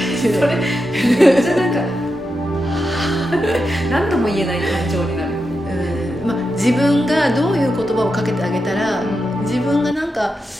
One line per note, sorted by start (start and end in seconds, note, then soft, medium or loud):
0.00 1.99 B2 medium
0.00 1.99 F#3 medium
0.00 5.96 D4 medium
0.00 1.99 A4 medium
2.03 5.96 E2 medium
2.03 5.96 E3 medium
2.03 5.96 G4 medium
6.00 9.92 B2 medium
6.00 9.92 F#3 medium
6.00 9.92 D4 medium
6.00 9.92 A4 medium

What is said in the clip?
それめっちゃなんか何とも言えない感情になるよね。うん。まあ、自分がどういう言葉をかけてあげたら、うん。自分がなんか